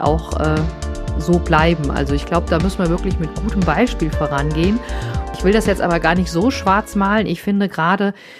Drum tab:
HH |xxxxxxxxxxxxxxxx|xxxxxxxxxxxxxxxx|xxxxxxxxxxxxxxxx|xxxxxxxxxxxxxxxx|
SD |----o-------o---|----o-------o---|----o-------o---|----o-------o---|
CG |----------------|----------o-----|----------------|----------o-----|
BD |o---o---o---o---|o---o---o---o---|o---o---o---o---|o---o---o---o---|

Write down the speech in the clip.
auch äh, so bleiben. Also ich glaube, da müssen wir wirklich mit gutem Beispiel vorangehen. Ich will das jetzt aber gar nicht so schwarz malen. Ich finde gerade,